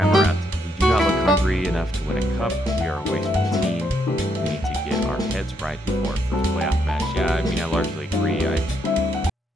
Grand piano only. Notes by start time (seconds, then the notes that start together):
Already playing: F3 A#3 D#4 A4
1.08 F#3 B3 E4 G#4
1.64 F#3 B3 E4 A4
2.09 G3 C4 F#4 B4
2.40 C#5
2.51 D5
2.68 E5
2.81 F#5
2.96 A4
3.05 E3 A3 D4 G4
3.09 C5
3.25 E5
3.35 F#5
3.51 D3 G3 C4 F#4 E5
3.65 D5
3.81 C5
4.07 E3 A3 D4 G4
4.36 E5
4.64 F#5
4.76 G5
4.91 F#3 B3 E4 A4
5.88 G3 C4 F#4 B4
6.32 G3 C4 F#4 A4
6.61 G5
6.89 A5
7.02 B5
7.16 B3 E4 F#4 G4
7.72 E3 A3 D4 F#4
8.12 D#3 G#3 C#4 F4
8.28 E3 A3 D4 F#4
8.39 F#3 B3 E4 G4
8.84 D3 G3 C4 E4 E5
9.15 F#5
9.26 G5